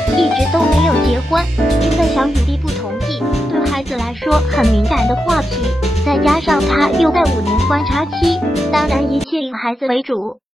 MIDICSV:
0, 0, Header, 1, 5, 480
1, 0, Start_track
1, 0, Key_signature, 1, "major"
1, 0, Tempo, 325910
1, 115, Time_signature, 3, 2, 24, 8
1, 13607, End_track
2, 0, Start_track
2, 0, Title_t, "Grand piano"
2, 0, Program_c, 0, 0
2, 112, Note_on_c, 0, 57, 72
2, 121, Note_on_c, 0, 59, 64
2, 127, Note_on_c, 0, 62, 63
2, 134, Note_on_c, 0, 64, 76
2, 187, Note_on_c, 0, 78, 98
2, 378, Note_off_c, 0, 57, 0
2, 382, Note_off_c, 0, 59, 0
2, 386, Note_off_c, 0, 62, 0
2, 389, Note_off_c, 0, 64, 0
2, 437, Note_off_c, 0, 78, 0
2, 456, Note_on_c, 0, 79, 106
2, 612, Note_off_c, 0, 79, 0
2, 666, Note_on_c, 0, 81, 96
2, 882, Note_on_c, 0, 57, 75
2, 891, Note_on_c, 0, 59, 74
2, 904, Note_on_c, 0, 62, 70
2, 907, Note_on_c, 0, 64, 80
2, 916, Note_off_c, 0, 81, 0
2, 934, Note_on_c, 0, 82, 111
2, 1051, Note_off_c, 0, 57, 0
2, 1055, Note_off_c, 0, 59, 0
2, 1061, Note_off_c, 0, 62, 0
2, 1063, Note_off_c, 0, 64, 0
2, 1090, Note_off_c, 0, 82, 0
2, 1141, Note_on_c, 0, 83, 115
2, 1354, Note_on_c, 0, 57, 79
2, 1363, Note_on_c, 0, 59, 73
2, 1371, Note_on_c, 0, 62, 74
2, 1380, Note_on_c, 0, 67, 89
2, 1393, Note_off_c, 0, 83, 0
2, 1401, Note_on_c, 0, 81, 108
2, 1526, Note_off_c, 0, 57, 0
2, 1530, Note_off_c, 0, 59, 0
2, 1534, Note_off_c, 0, 62, 0
2, 1539, Note_off_c, 0, 67, 0
2, 2002, Note_off_c, 0, 81, 0
2, 2327, Note_on_c, 0, 57, 80
2, 2329, Note_on_c, 0, 59, 74
2, 2339, Note_on_c, 0, 62, 78
2, 2343, Note_on_c, 0, 64, 86
2, 2952, Note_off_c, 0, 57, 0
2, 2954, Note_off_c, 0, 59, 0
2, 2959, Note_off_c, 0, 62, 0
2, 2961, Note_off_c, 0, 64, 0
2, 2984, Note_on_c, 0, 57, 64
2, 2997, Note_on_c, 0, 59, 55
2, 3003, Note_on_c, 0, 62, 55
2, 3008, Note_on_c, 0, 64, 67
2, 3252, Note_off_c, 0, 57, 0
2, 3258, Note_off_c, 0, 59, 0
2, 3261, Note_off_c, 0, 62, 0
2, 3264, Note_off_c, 0, 64, 0
2, 3989, Note_on_c, 0, 71, 61
2, 4256, Note_off_c, 0, 71, 0
2, 4270, Note_on_c, 0, 72, 70
2, 4436, Note_off_c, 0, 72, 0
2, 4453, Note_on_c, 0, 74, 77
2, 4623, Note_off_c, 0, 74, 0
2, 4708, Note_on_c, 0, 56, 60
2, 4719, Note_on_c, 0, 60, 53
2, 4730, Note_on_c, 0, 62, 56
2, 4735, Note_on_c, 0, 65, 64
2, 5167, Note_off_c, 0, 56, 0
2, 5172, Note_off_c, 0, 60, 0
2, 5178, Note_off_c, 0, 62, 0
2, 5181, Note_off_c, 0, 65, 0
2, 5198, Note_on_c, 0, 56, 63
2, 5207, Note_on_c, 0, 60, 58
2, 5209, Note_on_c, 0, 62, 60
2, 5220, Note_on_c, 0, 65, 74
2, 5367, Note_off_c, 0, 56, 0
2, 5372, Note_off_c, 0, 60, 0
2, 5373, Note_off_c, 0, 62, 0
2, 5379, Note_off_c, 0, 65, 0
2, 6212, Note_on_c, 0, 72, 80
2, 6369, Note_off_c, 0, 72, 0
2, 6396, Note_on_c, 0, 71, 72
2, 6661, Note_off_c, 0, 71, 0
2, 6676, Note_on_c, 0, 74, 90
2, 6841, Note_off_c, 0, 74, 0
2, 6874, Note_on_c, 0, 76, 67
2, 7140, Note_off_c, 0, 76, 0
2, 7151, Note_on_c, 0, 77, 82
2, 7319, Note_off_c, 0, 77, 0
2, 7334, Note_on_c, 0, 78, 95
2, 7610, Note_off_c, 0, 78, 0
2, 7618, Note_on_c, 0, 76, 83
2, 7792, Note_off_c, 0, 76, 0
2, 7821, Note_on_c, 0, 75, 67
2, 8094, Note_off_c, 0, 75, 0
2, 8115, Note_on_c, 0, 71, 78
2, 8282, Note_off_c, 0, 71, 0
2, 8299, Note_on_c, 0, 72, 69
2, 8573, Note_off_c, 0, 72, 0
2, 8575, Note_on_c, 0, 69, 77
2, 9031, Note_on_c, 0, 55, 73
2, 9043, Note_on_c, 0, 59, 69
2, 9050, Note_on_c, 0, 62, 68
2, 9058, Note_on_c, 0, 66, 78
2, 9191, Note_off_c, 0, 69, 0
2, 9207, Note_off_c, 0, 55, 0
2, 9213, Note_off_c, 0, 59, 0
2, 9216, Note_off_c, 0, 62, 0
2, 9220, Note_off_c, 0, 66, 0
2, 9523, Note_on_c, 0, 55, 60
2, 9530, Note_on_c, 0, 59, 53
2, 9535, Note_on_c, 0, 62, 54
2, 9540, Note_on_c, 0, 67, 67
2, 9748, Note_on_c, 0, 74, 70
2, 10019, Note_off_c, 0, 74, 0
2, 10024, Note_on_c, 0, 76, 78
2, 10155, Note_off_c, 0, 55, 0
2, 10159, Note_off_c, 0, 59, 0
2, 10161, Note_off_c, 0, 62, 0
2, 10164, Note_off_c, 0, 67, 0
2, 10187, Note_on_c, 0, 57, 61
2, 10191, Note_on_c, 0, 60, 57
2, 10197, Note_off_c, 0, 76, 0
2, 10207, Note_on_c, 0, 64, 60
2, 10212, Note_on_c, 0, 66, 69
2, 10228, Note_on_c, 0, 78, 72
2, 10499, Note_off_c, 0, 78, 0
2, 10518, Note_on_c, 0, 79, 77
2, 10684, Note_off_c, 0, 79, 0
2, 10697, Note_on_c, 0, 81, 76
2, 10974, Note_off_c, 0, 81, 0
2, 11001, Note_on_c, 0, 83, 100
2, 11166, Note_off_c, 0, 83, 0
2, 11203, Note_on_c, 0, 84, 88
2, 11468, Note_off_c, 0, 84, 0
2, 11488, Note_on_c, 0, 83, 84
2, 11522, Note_off_c, 0, 57, 0
2, 11524, Note_off_c, 0, 60, 0
2, 11532, Note_off_c, 0, 64, 0
2, 11534, Note_off_c, 0, 66, 0
2, 11650, Note_off_c, 0, 83, 0
2, 11671, Note_on_c, 0, 81, 73
2, 11942, Note_off_c, 0, 81, 0
2, 11967, Note_on_c, 0, 79, 88
2, 12130, Note_off_c, 0, 79, 0
2, 12146, Note_on_c, 0, 78, 74
2, 12398, Note_on_c, 0, 57, 73
2, 12405, Note_on_c, 0, 59, 65
2, 12407, Note_on_c, 0, 62, 63
2, 12418, Note_on_c, 0, 64, 78
2, 12419, Note_off_c, 0, 78, 0
2, 12443, Note_on_c, 0, 76, 76
2, 12608, Note_off_c, 0, 76, 0
2, 12626, Note_on_c, 0, 74, 69
2, 12795, Note_off_c, 0, 74, 0
2, 13033, Note_off_c, 0, 57, 0
2, 13037, Note_off_c, 0, 59, 0
2, 13038, Note_off_c, 0, 62, 0
2, 13043, Note_off_c, 0, 64, 0
2, 13080, Note_on_c, 0, 57, 55
2, 13086, Note_on_c, 0, 59, 50
2, 13095, Note_on_c, 0, 62, 50
2, 13102, Note_on_c, 0, 64, 57
2, 13607, Note_off_c, 0, 57, 0
2, 13607, Note_off_c, 0, 59, 0
2, 13607, Note_off_c, 0, 62, 0
2, 13607, Note_off_c, 0, 64, 0
2, 13607, End_track
3, 0, Start_track
3, 0, Title_t, "Upright bass"
3, 0, Program_c, 1, 32
3, 100, Note_on_c, 1, 43, 99
3, 571, Note_off_c, 1, 43, 0
3, 582, Note_on_c, 1, 42, 100
3, 1052, Note_off_c, 1, 42, 0
3, 1062, Note_on_c, 1, 40, 106
3, 1524, Note_off_c, 1, 40, 0
3, 1533, Note_on_c, 1, 38, 98
3, 1999, Note_off_c, 1, 38, 0
3, 2007, Note_on_c, 1, 35, 97
3, 2483, Note_off_c, 1, 35, 0
3, 2492, Note_on_c, 1, 33, 101
3, 2965, Note_off_c, 1, 33, 0
3, 2976, Note_on_c, 1, 31, 83
3, 3447, Note_off_c, 1, 31, 0
3, 3455, Note_on_c, 1, 38, 86
3, 3927, Note_off_c, 1, 38, 0
3, 3941, Note_on_c, 1, 43, 84
3, 4406, Note_off_c, 1, 43, 0
3, 4415, Note_on_c, 1, 46, 86
3, 4887, Note_off_c, 1, 46, 0
3, 4898, Note_on_c, 1, 48, 87
3, 5178, Note_off_c, 1, 48, 0
3, 5381, Note_on_c, 1, 41, 89
3, 5660, Note_off_c, 1, 41, 0
3, 5867, Note_on_c, 1, 40, 89
3, 6144, Note_off_c, 1, 40, 0
3, 6350, Note_on_c, 1, 38, 87
3, 6817, Note_off_c, 1, 38, 0
3, 6832, Note_on_c, 1, 36, 92
3, 7292, Note_off_c, 1, 36, 0
3, 7301, Note_on_c, 1, 35, 82
3, 7766, Note_off_c, 1, 35, 0
3, 7775, Note_on_c, 1, 33, 89
3, 8240, Note_off_c, 1, 33, 0
3, 8248, Note_on_c, 1, 36, 84
3, 8723, Note_off_c, 1, 36, 0
3, 8732, Note_on_c, 1, 40, 83
3, 9209, Note_off_c, 1, 40, 0
3, 9218, Note_on_c, 1, 38, 88
3, 9501, Note_off_c, 1, 38, 0
3, 9706, Note_on_c, 1, 36, 87
3, 9985, Note_off_c, 1, 36, 0
3, 10194, Note_on_c, 1, 38, 85
3, 10661, Note_off_c, 1, 38, 0
3, 10673, Note_on_c, 1, 40, 88
3, 11141, Note_off_c, 1, 40, 0
3, 11155, Note_on_c, 1, 42, 92
3, 11609, Note_off_c, 1, 42, 0
3, 11618, Note_on_c, 1, 43, 90
3, 12089, Note_off_c, 1, 43, 0
3, 12098, Note_on_c, 1, 42, 87
3, 12573, Note_off_c, 1, 42, 0
3, 12582, Note_on_c, 1, 40, 85
3, 13055, Note_off_c, 1, 40, 0
3, 13063, Note_on_c, 1, 38, 87
3, 13535, Note_off_c, 1, 38, 0
3, 13548, Note_on_c, 1, 36, 87
3, 13607, Note_off_c, 1, 36, 0
3, 13607, End_track
4, 0, Start_track
4, 0, Title_t, "Muted upright bass strokes"
4, 5198, Note_on_c, 9, 29, 38
4, 5346, Note_off_c, 9, 29, 0
4, 5680, Note_on_c, 9, 29, 37
4, 5827, Note_off_c, 9, 29, 0
4, 6166, Note_on_c, 9, 29, 37
4, 6313, Note_off_c, 9, 29, 0
4, 9528, Note_on_c, 9, 29, 38
4, 9675, Note_off_c, 9, 29, 0
4, 10013, Note_on_c, 9, 29, 36
4, 10160, Note_off_c, 9, 29, 0
4, 13607, End_track
5, 0, Start_track
5, 0, Title_t, "Drums"
5, 95, Note_on_c, 9, 51, 76
5, 243, Note_off_c, 9, 51, 0
5, 572, Note_on_c, 9, 44, 64
5, 572, Note_on_c, 9, 51, 78
5, 719, Note_off_c, 9, 44, 0
5, 719, Note_off_c, 9, 51, 0
5, 872, Note_on_c, 9, 51, 55
5, 1019, Note_off_c, 9, 51, 0
5, 1055, Note_on_c, 9, 44, 63
5, 1055, Note_on_c, 9, 51, 82
5, 1202, Note_off_c, 9, 44, 0
5, 1202, Note_off_c, 9, 51, 0
5, 1344, Note_on_c, 9, 51, 53
5, 1491, Note_off_c, 9, 51, 0
5, 1528, Note_on_c, 9, 51, 72
5, 1676, Note_off_c, 9, 51, 0
5, 2016, Note_on_c, 9, 51, 72
5, 2163, Note_off_c, 9, 51, 0
5, 2497, Note_on_c, 9, 44, 68
5, 2644, Note_off_c, 9, 44, 0
5, 2656, Note_on_c, 9, 38, 70
5, 2803, Note_off_c, 9, 38, 0
5, 2808, Note_on_c, 9, 38, 97
5, 2956, Note_off_c, 9, 38, 0
5, 2975, Note_on_c, 9, 25, 45
5, 2975, Note_on_c, 9, 38, 41
5, 2975, Note_on_c, 9, 49, 72
5, 2981, Note_on_c, 9, 36, 69
5, 3122, Note_off_c, 9, 38, 0
5, 3122, Note_off_c, 9, 49, 0
5, 3129, Note_off_c, 9, 36, 0
5, 3452, Note_on_c, 9, 44, 47
5, 3459, Note_on_c, 9, 38, 60
5, 3599, Note_off_c, 9, 44, 0
5, 3607, Note_off_c, 9, 38, 0
5, 3932, Note_on_c, 9, 44, 56
5, 3940, Note_on_c, 9, 38, 59
5, 4080, Note_off_c, 9, 44, 0
5, 4087, Note_off_c, 9, 38, 0
5, 4423, Note_off_c, 9, 25, 0
5, 4423, Note_on_c, 9, 25, 49
5, 4423, Note_on_c, 9, 38, 41
5, 4571, Note_off_c, 9, 38, 0
5, 4902, Note_on_c, 9, 38, 40
5, 5049, Note_off_c, 9, 38, 0
5, 5375, Note_on_c, 9, 44, 56
5, 5382, Note_on_c, 9, 38, 57
5, 5522, Note_off_c, 9, 44, 0
5, 5530, Note_off_c, 9, 38, 0
5, 5675, Note_on_c, 9, 38, 38
5, 5822, Note_off_c, 9, 38, 0
5, 5860, Note_off_c, 9, 25, 0
5, 5860, Note_on_c, 9, 25, 48
5, 5860, Note_on_c, 9, 38, 45
5, 6007, Note_off_c, 9, 38, 0
5, 6342, Note_on_c, 9, 44, 54
5, 6350, Note_on_c, 9, 38, 62
5, 6490, Note_off_c, 9, 44, 0
5, 6497, Note_off_c, 9, 38, 0
5, 6636, Note_on_c, 9, 38, 38
5, 6783, Note_off_c, 9, 38, 0
5, 6817, Note_on_c, 9, 44, 61
5, 6825, Note_on_c, 9, 38, 58
5, 6965, Note_off_c, 9, 44, 0
5, 6972, Note_off_c, 9, 38, 0
5, 7124, Note_on_c, 9, 38, 39
5, 7271, Note_off_c, 9, 38, 0
5, 7309, Note_off_c, 9, 25, 0
5, 7309, Note_on_c, 9, 25, 45
5, 7309, Note_on_c, 9, 38, 44
5, 7456, Note_off_c, 9, 38, 0
5, 7781, Note_on_c, 9, 44, 58
5, 7789, Note_on_c, 9, 38, 59
5, 7929, Note_off_c, 9, 44, 0
5, 7936, Note_off_c, 9, 38, 0
5, 7955, Note_on_c, 9, 38, 27
5, 8102, Note_off_c, 9, 38, 0
5, 8114, Note_on_c, 9, 38, 43
5, 8261, Note_off_c, 9, 38, 0
5, 8279, Note_on_c, 9, 38, 41
5, 8426, Note_off_c, 9, 38, 0
5, 8576, Note_on_c, 9, 38, 58
5, 8724, Note_off_c, 9, 38, 0
5, 8760, Note_off_c, 9, 25, 0
5, 8760, Note_on_c, 9, 25, 41
5, 8760, Note_on_c, 9, 38, 43
5, 8907, Note_off_c, 9, 38, 0
5, 9231, Note_on_c, 9, 44, 47
5, 9238, Note_on_c, 9, 38, 59
5, 9378, Note_off_c, 9, 44, 0
5, 9386, Note_off_c, 9, 38, 0
5, 9533, Note_on_c, 9, 38, 37
5, 9680, Note_off_c, 9, 38, 0
5, 9708, Note_on_c, 9, 44, 54
5, 9715, Note_on_c, 9, 38, 61
5, 9855, Note_off_c, 9, 44, 0
5, 9862, Note_off_c, 9, 38, 0
5, 10017, Note_on_c, 9, 38, 38
5, 10164, Note_off_c, 9, 38, 0
5, 10200, Note_off_c, 9, 25, 0
5, 10200, Note_on_c, 9, 25, 48
5, 10200, Note_on_c, 9, 38, 43
5, 10347, Note_off_c, 9, 38, 0
5, 10670, Note_on_c, 9, 44, 51
5, 10678, Note_on_c, 9, 38, 61
5, 10818, Note_off_c, 9, 44, 0
5, 10825, Note_off_c, 9, 38, 0
5, 10971, Note_on_c, 9, 38, 38
5, 11118, Note_off_c, 9, 38, 0
5, 11162, Note_on_c, 9, 38, 43
5, 11309, Note_off_c, 9, 38, 0
5, 11644, Note_off_c, 9, 25, 0
5, 11644, Note_on_c, 9, 25, 44
5, 11644, Note_on_c, 9, 38, 44
5, 11792, Note_off_c, 9, 38, 0
5, 12117, Note_on_c, 9, 44, 63
5, 12124, Note_on_c, 9, 38, 63
5, 12264, Note_off_c, 9, 44, 0
5, 12271, Note_off_c, 9, 38, 0
5, 12587, Note_on_c, 9, 44, 55
5, 12594, Note_on_c, 9, 38, 59
5, 12734, Note_off_c, 9, 44, 0
5, 12741, Note_off_c, 9, 38, 0
5, 12888, Note_on_c, 9, 38, 37
5, 13036, Note_off_c, 9, 38, 0
5, 13071, Note_off_c, 9, 25, 0
5, 13071, Note_on_c, 9, 25, 53
5, 13071, Note_on_c, 9, 38, 44
5, 13219, Note_off_c, 9, 38, 0
5, 13549, Note_on_c, 9, 44, 51
5, 13556, Note_on_c, 9, 38, 59
5, 13607, Note_off_c, 9, 25, 0
5, 13607, Note_off_c, 9, 38, 0
5, 13607, Note_off_c, 9, 44, 0
5, 13607, End_track
0, 0, End_of_file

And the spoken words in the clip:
一直都没有结婚，因为小雨滴不同意，对孩子来说很敏感的话题。再加上他又在五年观察期，当然一切以孩子为主。